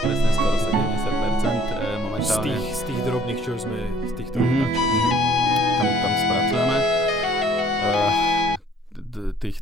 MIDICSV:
0, 0, Header, 1, 5, 480
1, 0, Start_track
1, 0, Key_signature, 4, "major"
1, 0, Tempo, 711744
1, 17, Time_signature, 3, 2, 24, 8
1, 977, Tempo, 737101
1, 2897, Tempo, 705882
1, 5727, End_track
2, 0, Start_track
2, 0, Title_t, "Violin"
2, 0, Program_c, 0, 40
2, 23, Note_on_c, 0, 76, 82
2, 493, Note_on_c, 0, 78, 69
2, 503, Note_off_c, 0, 76, 0
2, 974, Note_on_c, 0, 76, 60
2, 984, Note_off_c, 0, 78, 0
2, 1212, Note_off_c, 0, 76, 0
2, 1216, Note_on_c, 0, 73, 46
2, 1449, Note_on_c, 0, 71, 44
2, 1459, Note_off_c, 0, 73, 0
2, 2656, Note_off_c, 0, 71, 0
2, 3144, Note_on_c, 0, 83, 98
2, 3382, Note_on_c, 0, 80, 104
2, 3392, Note_off_c, 0, 83, 0
2, 3877, Note_on_c, 0, 78, 100
2, 3887, Note_off_c, 0, 80, 0
2, 4352, Note_off_c, 0, 78, 0
2, 4361, Note_on_c, 0, 76, 103
2, 4724, Note_on_c, 0, 75, 88
2, 4734, Note_off_c, 0, 76, 0
2, 4829, Note_on_c, 0, 78, 91
2, 4839, Note_off_c, 0, 75, 0
2, 4952, Note_on_c, 0, 76, 80
2, 4962, Note_off_c, 0, 78, 0
2, 5067, Note_on_c, 0, 78, 87
2, 5078, Note_off_c, 0, 76, 0
2, 5306, Note_on_c, 0, 80, 104
2, 5316, Note_off_c, 0, 78, 0
2, 5727, Note_off_c, 0, 80, 0
2, 5727, End_track
3, 0, Start_track
3, 0, Title_t, "Felt piano"
3, 0, Program_c, 1, 0
3, 0, Control_c, 1, 64, 127
3, 16, Note_on_c, 1, 37, 62
3, 28, Control_c, 1, 64, 0
3, 156, Control_c, 1, 64, 127
3, 256, Note_on_c, 1, 85, 82
3, 477, Note_off_c, 1, 85, 0
3, 487, Note_on_c, 1, 56, 58
3, 497, Note_on_c, 1, 81, 89
3, 953, Note_off_c, 1, 81, 0
3, 974, Note_on_c, 1, 64, 39
3, 976, Note_on_c, 1, 73, 46
3, 987, Note_on_c, 1, 80, 70
3, 1261, Note_off_c, 1, 56, 0
3, 1430, Note_off_c, 1, 64, 0
3, 1432, Note_off_c, 1, 37, 0
3, 1432, Note_off_c, 1, 73, 0
3, 1437, Note_off_c, 1, 80, 0
3, 1454, Note_on_c, 1, 39, 46
3, 1460, Note_on_c, 1, 76, 59
3, 1472, Control_c, 1, 64, 0
3, 1582, Control_c, 1, 64, 127
3, 1919, Note_off_c, 1, 76, 0
3, 1937, Note_on_c, 1, 54, 40
3, 1951, Note_on_c, 1, 75, 41
3, 2400, Note_off_c, 1, 75, 0
3, 2421, Note_on_c, 1, 66, 31
3, 2425, Note_on_c, 1, 71, 34
3, 2705, Note_off_c, 1, 54, 0
3, 2869, Note_off_c, 1, 39, 0
3, 2870, Note_off_c, 1, 66, 0
3, 2872, Note_off_c, 1, 71, 0
3, 2897, Note_on_c, 1, 40, 74
3, 2910, Control_c, 1, 64, 0
3, 3040, Control_c, 1, 64, 127
3, 3381, Note_on_c, 1, 47, 56
3, 3864, Note_on_c, 1, 56, 51
3, 3865, Note_on_c, 1, 64, 59
3, 3869, Note_on_c, 1, 71, 57
3, 4153, Note_off_c, 1, 47, 0
3, 4319, Note_off_c, 1, 40, 0
3, 4357, Control_c, 1, 64, 0
3, 4461, Control_c, 1, 64, 127
3, 5727, Note_off_c, 1, 56, 0
3, 5727, Note_off_c, 1, 64, 0
3, 5727, Note_off_c, 1, 71, 0
3, 5727, End_track
4, 0, Start_track
4, 0, Title_t, "Analog synth pad"
4, 0, Program_c, 2, 89
4, 0, Note_on_c, 2, 64, 53
4, 30, Note_on_c, 2, 56, 59
4, 33, Note_on_c, 2, 73, 64
4, 1455, Note_on_c, 2, 66, 56
4, 1456, Note_on_c, 2, 54, 53
4, 1459, Note_on_c, 2, 71, 59
4, 1462, Note_off_c, 2, 64, 0
4, 1465, Note_off_c, 2, 56, 0
4, 1466, Note_off_c, 2, 73, 0
4, 2888, Note_off_c, 2, 71, 0
4, 2895, Note_off_c, 2, 66, 0
4, 2896, Note_off_c, 2, 54, 0
4, 2896, Note_on_c, 2, 71, 71
4, 2898, Note_on_c, 2, 56, 65
4, 2903, Note_on_c, 2, 52, 77
4, 5727, Note_off_c, 2, 52, 0
4, 5727, Note_off_c, 2, 56, 0
4, 5727, Note_off_c, 2, 71, 0
4, 5727, End_track
5, 0, Start_track
5, 0, Title_t, "Cello"
5, 0, Program_c, 3, 42
5, 29, Note_on_c, 3, 61, 64
5, 83, Note_off_c, 3, 61, 0
5, 265, Note_on_c, 3, 61, 54
5, 319, Note_off_c, 3, 61, 0
5, 502, Note_on_c, 3, 61, 52
5, 556, Note_off_c, 3, 61, 0
5, 748, Note_on_c, 3, 61, 50
5, 802, Note_off_c, 3, 61, 0
5, 977, Note_on_c, 3, 61, 51
5, 1029, Note_off_c, 3, 61, 0
5, 1212, Note_on_c, 3, 61, 41
5, 1265, Note_off_c, 3, 61, 0
5, 1452, Note_on_c, 3, 59, 41
5, 1504, Note_off_c, 3, 59, 0
5, 1691, Note_on_c, 3, 59, 37
5, 1743, Note_off_c, 3, 59, 0
5, 1945, Note_on_c, 3, 59, 36
5, 1997, Note_off_c, 3, 59, 0
5, 2183, Note_on_c, 3, 59, 37
5, 2235, Note_off_c, 3, 59, 0
5, 2417, Note_on_c, 3, 59, 39
5, 2469, Note_off_c, 3, 59, 0
5, 2654, Note_on_c, 3, 59, 38
5, 2706, Note_off_c, 3, 59, 0
5, 2896, Note_on_c, 3, 64, 78
5, 3377, Note_on_c, 3, 59, 64
5, 3387, Note_off_c, 3, 64, 0
5, 3618, Note_on_c, 3, 63, 72
5, 3628, Note_off_c, 3, 59, 0
5, 3860, Note_on_c, 3, 64, 65
5, 3870, Note_off_c, 3, 63, 0
5, 4338, Note_on_c, 3, 68, 82
5, 4348, Note_off_c, 3, 64, 0
5, 4822, Note_on_c, 3, 66, 67
5, 4832, Note_off_c, 3, 68, 0
5, 5299, Note_on_c, 3, 64, 81
5, 5310, Note_off_c, 3, 66, 0
5, 5727, Note_off_c, 3, 64, 0
5, 5727, End_track
0, 0, End_of_file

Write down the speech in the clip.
presne, skoro 70% uh-huh. momentálne. Z tých, z tých drobných, čo sme, z tých uh-huh, uh-huh. Uh-huh. Tam, tam spracujeme. Uh, tých